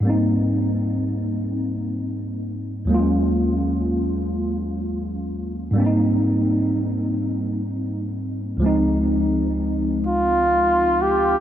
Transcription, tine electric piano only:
\new Staff \with { instrumentName = "Tine electric piano" } { \time 6/8 \key aes \major \tempo 4. = 42 <aes, g bes c' ees'>2. | <ees, ges aes bes des' f'>2. | <aes, g bes c' d' ees'>2. | <des, f aes c' ees'>2. | }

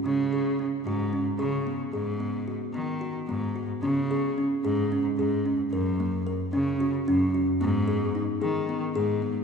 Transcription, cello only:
\new Staff \with { instrumentName = "Cello" } { \clef bass \time 7/8 \key cis \dorian \tempo 4 = 111 cis4. gis,4 cis4 | gis,4. dis4 gis,4 | cis4. gis,4 gis,4 | fis,4. cis4 fis,4 |
gis,4. dis4 gis,4 | }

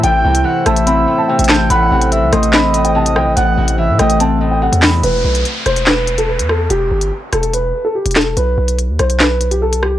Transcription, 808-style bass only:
\new Staff \with { instrumentName = "808-style bass" } { \clef bass \time 4/4 \key e \minor \tempo 4 = 144 a,,8 c,8 r8 a,,4 r8. a,,8. | a,,8 a,,8. c,16 a,,2 b,,16 a,,16 | a,,8 a,,8. a,16 a,,4.~ a,,16 e,8. | e,,8 b,,8 r8 e,,4.~ e,,16 e,8. |
e,,8 g,,8 r8 e,,4 r8. e,,8. | b,,8 b,,8. dis,16 b,,2 c,16 b,,16 | }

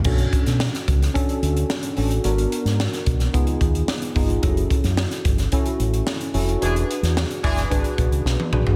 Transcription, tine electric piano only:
\new Staff \with { instrumentName = "Tine electric piano" } { \time 4/4 \key b \minor \tempo 4 = 110 <cis' d' fis' a'>4. r8 <cis' d' fis' a'>4 r8 <cis' d' fis' a'>8 | <b d' fis' ais'>4. r8 <b dis' eis' gis'>4 r8 <b dis' eis' gis'>8 | <cis' e' fis' a'>4. r8 <cis' e' fis' a'>4 r8 <cis' e' fis' a'>8 | <d' fis' gis' b'>4. r8 <d' fis' gis' b'>4 r8 <d' fis' gis' b'>8 | }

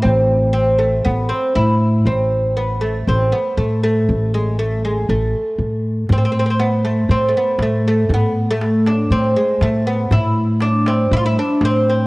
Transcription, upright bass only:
\new Staff \with { instrumentName = "Upright bass" } { \clef bass \time 4/4 \tempo 4 = 119 a,,2 a,,8 r8 a,4 | a,,2 a,,8 r8 a,4 | a,,2 a,,8 r8 a,4 | a,2 a,8 r8 a,4 |
a,2 a,8 r8 a,4 | a,2 a,8 r8 a,4 | }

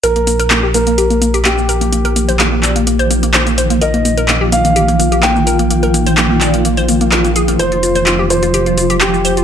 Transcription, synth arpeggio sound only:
\new Staff \with { instrumentName = "Synth arpeggio sound" } { \time 4/4 \key f \dorian \tempo 4 = 127 bes'16 bes16 bes16 bes'16 bes16 g'16 bes16 bes16 g'16 bes16 bes16 g'16 bes16 bes16 bes'16 bes16 | bes16 bes'16 bes16 c''16 bes16 bes16 d''16 bes16 bes16 c''16 bes16 bes16 c''16 bes16 c''16 bes16 | bes'16 bes16 bes16 bes'16 bes16 g'16 bes16 bes16 g'16 bes16 bes16 g'16 bes16 bes16 bes'16 bes16 | bes16 bes'16 bes16 c''16 bes16 bes16 d''16 bes16 bes16 c''16 bes16 bes16 bes'16 bes16 aes'16 bes16 |
c''16 f'16 f'16 c''16 f'16 g'16 f'16 f'16 g'16 f'16 f'16 g'16 f'16 f'16 c''16 f'16 | }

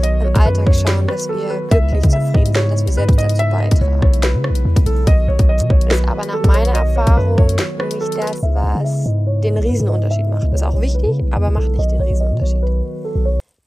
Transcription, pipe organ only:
\new Staff \with { instrumentName = "Pipe organ" } { \clef bass \time 4/4 \key cis \minor \tempo 4 = 143 << { <dis fis fis'>1 | <cis gis e'>1~ | <cis gis e'>1 | <dis fis fis'>1~ |
<dis fis fis'>1 | <cis gis e'>1~ | <cis gis e'>1 | <dis fis fis'>1 | } \\ { b1~ | b1~ | b1 | b1~ |
b1 | b1~ | b1 | b1 | } >> }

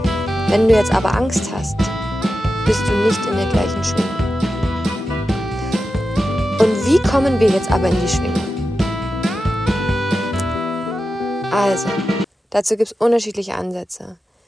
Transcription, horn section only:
\new Staff \with { instrumentName = "Horn section" } { \time 4/4 \key e \minor \tempo 4 = 137 r1 | r1 | r2 r8 <e' g' b'>16 r16 <e' g' b'>16 r16 <e' g' b'>8 | r1 |
r1 | r1 | r2 r8 <e' g' bes'>16 r16 <e' g' bes'>16 r16 <e' g' bes'>8 | }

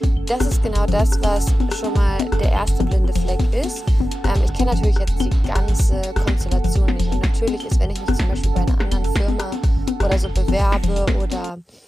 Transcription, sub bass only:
\new Staff \with { instrumentName = "Sub bass" } { \clef bass \time 4/4 \key fis \minor \tempo 4 = 125 r16 fis,,16 r16 fis,,16 r16 fis,,16 fis,,16 fis,,16 r8 e,,16 fis,,16 r4 | r16 fis,,16 r16 fis,,16 r16 fis,,16 fis,,16 fis,,16 r8 e,,16 fis,,16 r4 | r16 fis,,16 r16 fis,,16 r16 fis,,16 fis,,16 fis,,16 r8 e,,16 fis,,16 r16 fis,,16 fis,,16 gis,,16 | r16 fis,,16 r16 fis,,16 r16 fis,,16 fis,,16 fis,,16 r8 e,,16 fis,,16 r4 |
r16 fis,,16 r16 fis,,16 r16 fis,,16 fis,,16 fis,,16 r8 e,,16 fis,,16 r4 | r16 fis,,16 r16 fis,,16 r16 fis,,16 fis,,16 fis,,16 r8 e,,16 fis,,16 r4 | }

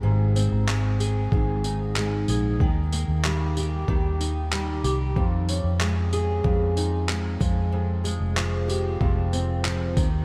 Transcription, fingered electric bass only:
\new Staff \with { instrumentName = "Fingered electric bass" } { \clef bass \time 4/4 \key f \minor \tempo 4 = 94 aes,,8. aes,,4~ aes,,16 aes,,4. bes,,8 | ees,8. ees,4~ ees,16 ees,4. c,8 | f,8. f,4~ f,16 f,4. f,8~ | f,8. f,,4~ f,,16 f,,4. ees,8 | }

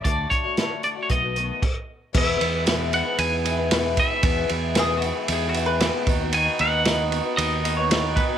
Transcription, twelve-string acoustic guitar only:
\new Staff \with { instrumentName = "Twelve-string acoustic guitar" } { \time 4/4 \key b \dorian \tempo 4 = 115 <d a d' fis'>8. <a d' fis'>16 <d a d' fis'>8 <d a d' fis'>16 <a d' fis'>16 <b, dis a b fis'>16 <a b fis'>16 <dis a b fis'>8 r4 | \key e \major <e, b, e gis b e'>8 <e gis b e'>8 <e, b, e gis b e'>8 <e gis b e'>16 <e gis b e'>8. <e gis b e'>16 <e gis b e'>16 <e, b, e gis b e'>8 <e gis b e'>16 <e gis b e'>16 | <e, b, e gis b e'>8 <e gis b e'>8 <e, b, e gis b e'>8 <e gis b e'>16 <e gis b e'>8. <e gis b e'>16 <e gis b e'>16 <e, b, e gis b e'>8 <dis b dis' fis'>16 <b dis' fis'>16 | <dis b dis' fis'>8 <dis b dis' fis'>8 <dis b dis' fis'>8 <dis b dis' fis'>16 <b dis' fis'>8. <dis b dis' fis'>16 <b dis' fis'>16 <dis b dis' fis'>8 <dis b dis' fis'>16 <b dis' fis'>16 | }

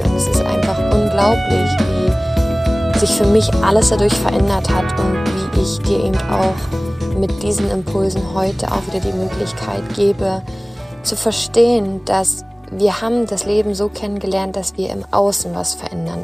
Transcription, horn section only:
\new Staff \with { instrumentName = "Horn section" } { \time 4/4 \key e \major \tempo 4 = 104 r1 | r1 | <b, gis fis'>8. <e b gis'>8. r4 <gis e' b'>4 r8 | r1 |
<c a fis'>8. <e c' gis'>8. r4 <e c' a'>4 r8 | r1 | }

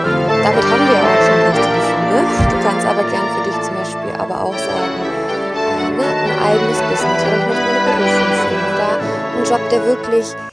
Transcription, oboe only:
\new Staff \with { instrumentName = "Oboe" } { \time 3/4 \key d \minor \tempo 4 = 120 f''8 a''8 g''4 a''4 | d''2.~ | d''2 cis''8 r8 | \key a \mixolydian a'2. |
b'2. | b'4 b'4 b'4 | a'4 cis''8 b'8 a'8 cis''8 | }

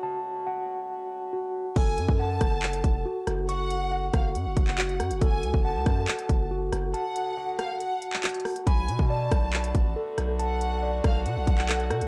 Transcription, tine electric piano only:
\new Staff \with { instrumentName = "Tine electric piano" } { \time 4/4 \key fis \minor \tempo 4 = 139 <fis' fis'' a''>4 fis''2 fis'4 | a'4 fis''2 fis'4 | cis'''4 fis''2 fis'4 | a'4 fis''2 fis'4 |
a''4 fis''2 fis'4 | b''4 d''2 a'4 | a''4 d''2 a'4 | }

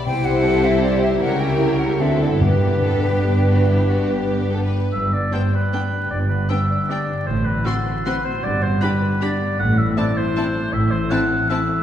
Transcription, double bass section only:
\new Staff \with { instrumentName = "Double bass section" } { \clef bass \time 3/4 \key g \major \tempo 4 = 152 c,2. | cis,2 d,4 | g,,2.~ | g,,2~ g,,8 r8 |
g,,4 r2 | g,,4 r2 | a,,4 r2 | g,,4 r2 |
a,,4 r2 | a,,4 r2 | }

